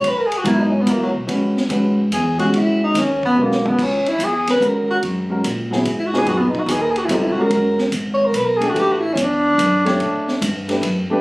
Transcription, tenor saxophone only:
0, 0, Header, 1, 2, 480
1, 0, Start_track
1, 0, Tempo, 414938
1, 53, Time_signature, 3, 2, 24, 8
1, 12960, End_track
2, 0, Start_track
2, 0, Title_t, "Tenor saxophone"
2, 0, Program_c, 0, 66
2, 87, Note_on_c, 0, 71, 92
2, 209, Note_on_c, 0, 70, 86
2, 226, Note_off_c, 0, 71, 0
2, 304, Note_on_c, 0, 68, 88
2, 321, Note_off_c, 0, 70, 0
2, 434, Note_on_c, 0, 66, 86
2, 451, Note_off_c, 0, 68, 0
2, 548, Note_on_c, 0, 64, 90
2, 565, Note_off_c, 0, 66, 0
2, 695, Note_on_c, 0, 63, 80
2, 712, Note_off_c, 0, 64, 0
2, 804, Note_on_c, 0, 61, 82
2, 821, Note_off_c, 0, 63, 0
2, 929, Note_on_c, 0, 59, 80
2, 946, Note_off_c, 0, 61, 0
2, 1043, Note_on_c, 0, 58, 68
2, 1061, Note_off_c, 0, 59, 0
2, 1175, Note_off_c, 0, 58, 0
2, 1182, Note_on_c, 0, 54, 81
2, 1275, Note_off_c, 0, 54, 0
2, 2472, Note_on_c, 0, 68, 83
2, 2759, Note_off_c, 0, 68, 0
2, 2771, Note_on_c, 0, 66, 99
2, 2971, Note_on_c, 0, 64, 102
2, 2988, Note_off_c, 0, 66, 0
2, 3270, Note_off_c, 0, 64, 0
2, 3282, Note_on_c, 0, 63, 89
2, 3458, Note_on_c, 0, 61, 86
2, 3475, Note_off_c, 0, 63, 0
2, 3753, Note_off_c, 0, 61, 0
2, 3762, Note_on_c, 0, 59, 91
2, 3960, Note_on_c, 0, 58, 79
2, 3977, Note_off_c, 0, 59, 0
2, 4248, Note_on_c, 0, 59, 87
2, 4265, Note_off_c, 0, 58, 0
2, 4430, Note_on_c, 0, 61, 88
2, 4447, Note_off_c, 0, 59, 0
2, 4723, Note_on_c, 0, 64, 97
2, 4740, Note_off_c, 0, 61, 0
2, 4898, Note_on_c, 0, 68, 101
2, 4915, Note_off_c, 0, 64, 0
2, 5193, Note_off_c, 0, 68, 0
2, 5211, Note_on_c, 0, 71, 103
2, 5386, Note_on_c, 0, 70, 86
2, 5403, Note_off_c, 0, 71, 0
2, 5665, Note_off_c, 0, 70, 0
2, 5672, Note_on_c, 0, 66, 107
2, 5762, Note_off_c, 0, 66, 0
2, 6932, Note_on_c, 0, 64, 77
2, 7014, Note_on_c, 0, 66, 102
2, 7031, Note_off_c, 0, 64, 0
2, 7153, Note_on_c, 0, 68, 101
2, 7170, Note_off_c, 0, 66, 0
2, 7272, Note_on_c, 0, 66, 107
2, 7289, Note_off_c, 0, 68, 0
2, 7387, Note_on_c, 0, 59, 64
2, 7404, Note_off_c, 0, 66, 0
2, 7504, Note_on_c, 0, 63, 97
2, 7521, Note_off_c, 0, 59, 0
2, 7626, Note_on_c, 0, 66, 89
2, 7643, Note_off_c, 0, 63, 0
2, 7763, Note_on_c, 0, 68, 96
2, 7780, Note_off_c, 0, 66, 0
2, 7887, Note_on_c, 0, 70, 96
2, 7905, Note_off_c, 0, 68, 0
2, 7993, Note_on_c, 0, 68, 91
2, 8010, Note_off_c, 0, 70, 0
2, 8075, Note_on_c, 0, 66, 92
2, 8092, Note_off_c, 0, 68, 0
2, 8153, Note_on_c, 0, 64, 84
2, 8170, Note_off_c, 0, 66, 0
2, 8245, Note_on_c, 0, 63, 77
2, 8263, Note_off_c, 0, 64, 0
2, 8367, Note_on_c, 0, 64, 81
2, 8385, Note_off_c, 0, 63, 0
2, 8465, Note_on_c, 0, 66, 100
2, 8483, Note_off_c, 0, 64, 0
2, 8581, Note_on_c, 0, 70, 94
2, 8598, Note_off_c, 0, 66, 0
2, 9076, Note_off_c, 0, 70, 0
2, 9417, Note_on_c, 0, 73, 98
2, 9550, Note_on_c, 0, 70, 93
2, 9567, Note_off_c, 0, 73, 0
2, 9674, Note_on_c, 0, 71, 80
2, 9691, Note_off_c, 0, 70, 0
2, 9779, Note_on_c, 0, 70, 91
2, 9796, Note_off_c, 0, 71, 0
2, 9914, Note_on_c, 0, 68, 103
2, 9932, Note_off_c, 0, 70, 0
2, 10058, Note_on_c, 0, 66, 80
2, 10076, Note_off_c, 0, 68, 0
2, 10172, Note_on_c, 0, 67, 115
2, 10190, Note_off_c, 0, 66, 0
2, 10311, Note_on_c, 0, 66, 79
2, 10328, Note_off_c, 0, 67, 0
2, 10415, Note_on_c, 0, 64, 104
2, 10432, Note_off_c, 0, 66, 0
2, 10565, Note_on_c, 0, 61, 77
2, 10582, Note_off_c, 0, 64, 0
2, 10674, Note_on_c, 0, 62, 103
2, 10691, Note_off_c, 0, 61, 0
2, 12083, Note_off_c, 0, 62, 0
2, 12960, End_track
0, 0, End_of_file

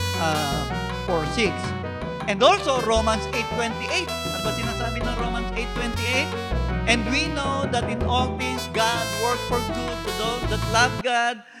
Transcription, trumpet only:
0, 0, Header, 1, 2, 480
1, 0, Start_track
1, 0, Tempo, 374065
1, 1138, Time_signature, 4, 2, 24, 8
1, 14131, End_track
2, 0, Start_track
2, 0, Title_t, "Trumpet"
2, 0, Program_c, 0, 56
2, 0, Note_on_c, 0, 71, 112
2, 392, Note_off_c, 0, 71, 0
2, 441, Note_on_c, 0, 68, 107
2, 917, Note_on_c, 0, 70, 95
2, 936, Note_off_c, 0, 68, 0
2, 1163, Note_on_c, 0, 71, 94
2, 1183, Note_off_c, 0, 70, 0
2, 1386, Note_off_c, 0, 71, 0
2, 1393, Note_on_c, 0, 67, 93
2, 1878, Note_on_c, 0, 66, 93
2, 1897, Note_off_c, 0, 67, 0
2, 2349, Note_off_c, 0, 66, 0
2, 2357, Note_on_c, 0, 63, 75
2, 2594, Note_on_c, 0, 71, 83
2, 2613, Note_off_c, 0, 63, 0
2, 2827, Note_off_c, 0, 71, 0
2, 3324, Note_on_c, 0, 74, 85
2, 3536, Note_off_c, 0, 74, 0
2, 3571, Note_on_c, 0, 72, 95
2, 3672, Note_off_c, 0, 72, 0
2, 3800, Note_on_c, 0, 71, 102
2, 4238, Note_off_c, 0, 71, 0
2, 4272, Note_on_c, 0, 69, 92
2, 4755, Note_on_c, 0, 71, 102
2, 4775, Note_off_c, 0, 69, 0
2, 5228, Note_off_c, 0, 71, 0
2, 5241, Note_on_c, 0, 76, 106
2, 6380, Note_off_c, 0, 76, 0
2, 6446, Note_on_c, 0, 64, 90
2, 6657, Note_off_c, 0, 64, 0
2, 6678, Note_on_c, 0, 66, 93
2, 7032, Note_off_c, 0, 66, 0
2, 7073, Note_on_c, 0, 70, 67
2, 7169, Note_on_c, 0, 68, 103
2, 7188, Note_off_c, 0, 70, 0
2, 7635, Note_off_c, 0, 68, 0
2, 7650, Note_on_c, 0, 70, 102
2, 8133, Note_on_c, 0, 66, 88
2, 8152, Note_off_c, 0, 70, 0
2, 8375, Note_on_c, 0, 64, 92
2, 8394, Note_off_c, 0, 66, 0
2, 8598, Note_off_c, 0, 64, 0
2, 8629, Note_on_c, 0, 63, 82
2, 10233, Note_off_c, 0, 63, 0
2, 10778, Note_on_c, 0, 69, 95
2, 10984, Note_off_c, 0, 69, 0
2, 11005, Note_on_c, 0, 71, 100
2, 11107, Note_off_c, 0, 71, 0
2, 11265, Note_on_c, 0, 71, 114
2, 11493, Note_on_c, 0, 72, 125
2, 11512, Note_off_c, 0, 71, 0
2, 11988, Note_on_c, 0, 71, 107
2, 12007, Note_off_c, 0, 72, 0
2, 12204, Note_off_c, 0, 71, 0
2, 12212, Note_on_c, 0, 69, 99
2, 12449, Note_on_c, 0, 66, 95
2, 12468, Note_off_c, 0, 69, 0
2, 12686, Note_on_c, 0, 64, 99
2, 12705, Note_off_c, 0, 66, 0
2, 12913, Note_off_c, 0, 64, 0
2, 12924, Note_on_c, 0, 66, 93
2, 13414, Note_on_c, 0, 64, 104
2, 13433, Note_off_c, 0, 66, 0
2, 14131, Note_off_c, 0, 64, 0
2, 14131, End_track
0, 0, End_of_file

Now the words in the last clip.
uh, 4.6. And also Romans 8.28. Ano ba sinasabi ng Romans 8.28? And we know that in all things God worked for good to those that love God,